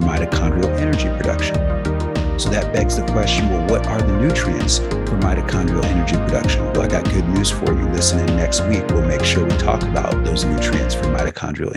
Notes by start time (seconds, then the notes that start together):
Already playing: C3 F3 G#3 F4 F5
0.01 D2 F4, closed hi-hat
0.17 G4 D5, closed hi-hat
0.32 D#2 D#3 G3 A#3 D#4 G4 A#4, kick, closed hi-hat
0.47 D#4
0.63 D#2 F4 C5, closed hi-hat
0.78 D#5, closed hi-hat
0.93 D#4, kick, snare, closed hi-hat
1.24 D#2 G4 D5, closed hi-hat
1.39 D#4, closed hi-hat
1.54 D#2 D#4, kick, closed hi-hat
1.70 F4
1.85 D#2 D#4 G4 A#4, closed hi-hat
2.00 F4, closed hi-hat
2.15 D#2 D#4, kick, snare, closed hi-hat
2.46 G#1 F4 D#5, closed hi-hat
2.61 G4, closed hi-hat
2.77 A#1 C3 F3 D4 F4 A#4 D5 F5, kick, closed hi-hat
2.92 D4
3.07 A#1 D#4, closed hi-hat
3.23 closed hi-hat
3.38 D4, kick, snare, closed hi-hat
3.69 A#1 F4 D5, closed hi-hat
3.84 D4, closed hi-hat
3.99 A#1 D4 C5, kick, closed hi-hat
4.15 F4
4.30 A#1 D4 F4 G4 A#4, closed hi-hat
4.45 F4, closed hi-hat
4.60 A#1 D#4 A#4, kick, snare, closed hi-hat
4.91 G#1 G#3 C4 D#4 F4 G#4, closed hi-hat
5.06 G4, closed hi-hat
5.22 F4, kick, closed hi-hat
5.37 D#4
5.52 G#1 F4, closed hi-hat
5.68 closed hi-hat
5.83 D#4 F5, kick, snare, closed hi-hat
6.14 G#1 F4 D#5, closed hi-hat
6.29 D#4, closed hi-hat
6.44 G#1 D#4 C5, kick, closed hi-hat
6.59 F4
6.75 G#1 C4 D#4 G4 G#4, closed hi-hat
6.90 F4, closed hi-hat
7.05 G#1 D#4, kick, snare, closed hi-hat
7.36 G1 F4, closed hi-hat
7.51 G4, closed hi-hat
7.67 F2 C3 F3 C4 F4 G#4, kick, closed hi-hat
7.82 D#4
7.97 F2 F4 C5, closed hi-hat
8.12 D#5, closed hi-hat
8.28 D#4 D5, kick, snare, closed hi-hat
8.58 F2 F4, closed hi-hat
8.74 D#4 A#4, closed hi-hat
8.89 F2 D#4 C5, kick, closed hi-hat
9.04 F4
9.20 F2 C4 F4 G4 G#4, closed hi-hat
9.35 F4, closed hi-hat
9.50 F2 D#4, kick, snare, closed hi-hat
9.81 G#1 F4, closed hi-hat
9.96 G4, closed hi-hat
10.12 A#1 A#2 A#3 D4 F4 A#4, kick, closed hi-hat
10.27 D4
10.42 A#1 D#4 A#4, closed hi-hat
10.58 D5, closed hi-hat
10.73 D4 C5, kick, snare, closed hi-hat
11.03 A#1 F4, closed hi-hat
11.19 D4, closed hi-hat